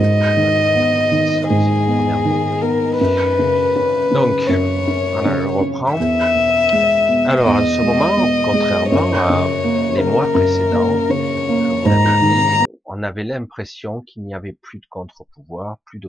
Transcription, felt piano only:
0.00 G#2
0.37 D#3
0.75 B3
1.12 D#3
1.50 G#2
1.87 B3
2.25 D#3
2.62 B3
3.01 F#2
3.39 C#3
3.76 C#4
4.11 C#3
4.49 F#2
4.88 C#4
5.25 C#3
5.61 C#4
6.00 E2
6.35 B2
6.73 G#3
7.09 B2
7.46 E2
7.82 G#3
8.17 B2
8.53 G#3
8.92 F#2
9.30 C#3
9.64 A#3
9.99 C#3
10.35 F#2
10.71 A#3
11.10 C#3
11.49 A#3
11.85 G#2
12.22 D#3
12.60 B3

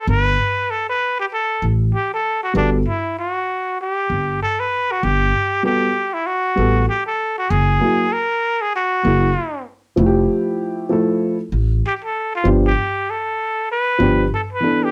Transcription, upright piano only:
2.54 G3 B3 F#4 A4
5.63 G3 B3 F#4 A4
6.56 G3 B3 F#4 A4
7.80 F#3 A#3 E4 G#4
9.03 F#3 A#3 E4 G#4
9.96 F3 A3 E4 F#4
10.06 G4
10.89 F3 A3 E4 A4
12.44 F3 B3 D4 G4
13.98 F3 B3 D4 G4
14.60 E3 B3 D4 A4

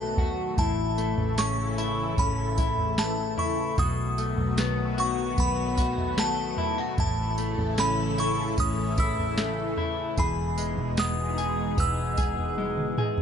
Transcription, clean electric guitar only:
Already playing: B2 A3 B3 F#4
0.18 F#4
0.58 A2 E4
0.98 A3
1.38 C#4
1.78 E4
2.18 C#4
2.58 E4
2.98 A3
3.38 E4
3.78 B2 F#4
4.18 A3
4.58 B3
4.98 F#4
5.38 B3
5.78 F#4
6.18 A3
6.58 E4
6.78 F#4
6.98 A2 E4
7.38 A3
7.78 C#4
8.18 E4
8.58 C#4
8.98 E4
9.38 A3
9.78 E4
10.18 E2 G#4
10.58 G#3
10.98 B3
11.38 G#4
11.78 B3
12.18 G#4
12.58 G#3
12.98 G#4

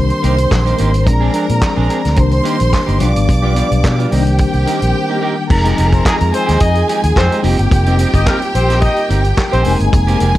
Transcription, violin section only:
Already playing: C5 C6
1.07 A#4 A#5
2.18 C5 C6
3.03 D5 D6
4.12 G4 G5
5.50 A#4 A#5
6.33 G#4 G#5
7.44 G4 G5
9.65 G#4 G#5

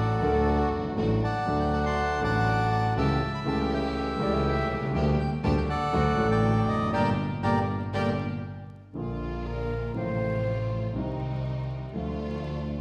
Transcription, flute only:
0.21 A#4
0.33 A4
0.59 F#4
4.21 D5
4.34 E5
4.46 E5
6.93 D5
7.43 D5
7.94 D5
8.96 F4
9.46 A#4
9.96 C5

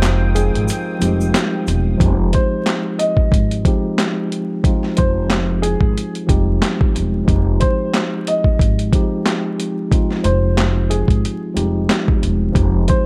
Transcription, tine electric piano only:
Already playing: F3 G#3 C4 D#4 F4 G4
0.99 F3 G3 C4 D#4 G4
1.06 G#3
1.98 F3 G#3 C4 D#4 G4
3.64 F3 G#3 C4 D#4 G4
4.63 F3 G#3 C4 D#4 F4
6.26 F3 G3 C4 D#4 G4
6.34 G#3
7.25 F3 G#3 C4 D#4 G4
8.92 F3 G#3 C4 D#4 G4
9.91 F3 G#3 C4 D#4 F4
11.54 F3 G3 C4 D#4 G4
11.61 G#3
12.52 F3 G#3 C4 D#4 G4

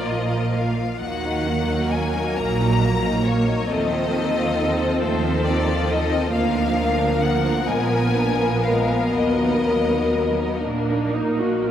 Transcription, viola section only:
Already playing: F3 A#3
1.03 F#3 A#3
3.71 F3 C4
6.33 A#3
7.66 B3
9.12 F#3
10.62 A#3 D4
11.12 D#4
11.41 F#4
11.65 F4

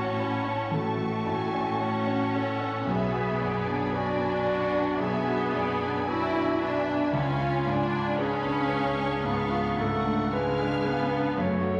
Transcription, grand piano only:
Already playing: A1 A2 C#4 F#4 C#5
0.20 C#5
0.45 C#4
0.71 A1
0.99 F#4
1.26 A2
1.54 C#4
1.80 C#5
2.07 C#4
2.36 C#5
2.61 C#4
2.86 B1
3.12 F#4
3.41 F#2
3.67 D4
3.93 B4
4.20 D4
4.46 B4
4.73 D4
4.99 B1
5.28 F#4
5.54 F#2
5.83 D4
6.08 B4
6.35 D4
6.61 B4
6.88 D4
7.13 C#2
7.40 F4
7.66 G#2
7.92 D4
8.18 B4
8.43 D4
8.69 B4
8.97 D4
9.24 G#2
9.51 F4
9.77 G#2
10.05 D4
10.33 B4
10.60 D4
10.85 B4
11.11 D4
11.37 F#2
11.61 F#4

